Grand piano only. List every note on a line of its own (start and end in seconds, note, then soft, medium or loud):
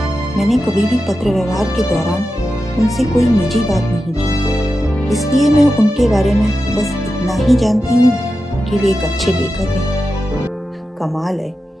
0.00 0.52 D2 medium
0.00 0.51 C3 medium
0.00 0.52 D3 medium
0.00 0.52 F3 medium
0.00 0.52 A3 medium
0.00 0.53 D4 medium
0.53 1.21 F2 medium
0.53 1.20 C3 medium
0.53 1.20 F3 medium
0.53 1.21 A3 medium
0.53 1.22 D4 medium
1.22 1.89 C2 medium
1.22 1.89 C3 medium
1.22 1.89 F3 medium
1.22 1.89 A3 medium
1.26 1.90 D4 medium
1.93 2.12 F2 medium
1.93 2.12 C3 medium
1.93 2.12 F3 medium
1.93 2.12 A3 medium
1.93 2.12 D4 medium
2.35 3.01 A#1 medium
2.35 3.01 A#2 medium
2.35 3.00 D3 medium
2.35 3.01 F3 medium
2.35 3.02 A#3 medium
2.35 3.02 F4 medium
3.02 3.68 F1 medium
3.02 3.69 F2 medium
3.02 3.67 D3 medium
3.02 3.68 F3 medium
3.02 3.69 A#3 medium
3.06 3.70 F4 medium
3.71 3.91 A#1 medium
3.71 3.91 A#2 medium
3.71 3.91 D3 medium
3.71 3.91 F3 medium
3.71 3.91 A#3 medium
3.71 3.91 F4 medium
4.14 4.81 G1 medium
4.14 4.81 G2 medium
4.14 4.80 D3 medium
4.14 4.80 G3 medium
4.14 4.81 B3 medium
4.14 4.82 G4 medium
4.82 5.49 D2 medium
4.82 5.49 D3 medium
4.82 5.49 G3 medium
4.82 5.49 B3 medium
4.82 5.50 G4 medium
5.51 5.71 G1 medium
5.51 5.71 G2 medium
5.51 5.71 D3 medium
5.51 5.71 G3 medium
5.51 5.71 B3 medium
5.51 5.72 G4 medium
5.96 6.64 C2 medium
5.96 6.64 C3 medium
5.96 6.62 D3 medium
5.96 6.63 G3 medium
5.96 6.64 C4 medium
6.00 6.65 E4 medium
6.65 7.33 G1 medium
6.65 7.33 G2 medium
6.65 7.32 D3 medium
6.65 7.33 G3 medium
6.65 7.33 C4 medium
6.69 7.34 E4 medium
7.36 7.56 C2 medium
7.36 7.56 C3 medium
7.36 7.56 D3 medium
7.36 7.56 G3 medium
7.36 7.56 C4 soft
7.36 7.56 E4 medium
7.81 8.49 F2 medium
7.81 8.48 C3 medium
7.81 8.49 F3 medium
7.81 8.49 A3 medium
7.81 8.50 F4 medium
8.51 9.18 C2 medium
8.51 9.18 C3 medium
8.51 9.17 F3 medium
8.51 9.18 A3 medium
8.55 9.19 F4 medium
9.20 9.40 F2 medium
9.20 9.40 C3 medium
9.20 9.40 F3 medium
9.20 9.40 A3 medium
9.20 9.40 F4 medium
9.49 9.55 E2 soft
9.55 9.61 F2 medium
9.60 9.66 F#2 medium
9.60 10.29 D3 medium
9.65 10.30 G1 medium
9.65 10.30 G2 medium
9.65 10.30 G3 medium
9.65 10.30 B3 medium
9.65 10.31 G4 medium
10.32 10.47 D2 medium
10.32 10.47 D3 medium
10.32 10.47 G3 medium
10.32 10.47 B3 medium
10.36 10.47 G4 medium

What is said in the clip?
मैंने कभी भी पत्र व्यवहार के दौरान उनसे कोई निजी बात नहीं की। इसलिए मैं उनके बारे में बस इतना ही जानती हूँ कि वे एक अच्छे लेखक हैं। कमाल है,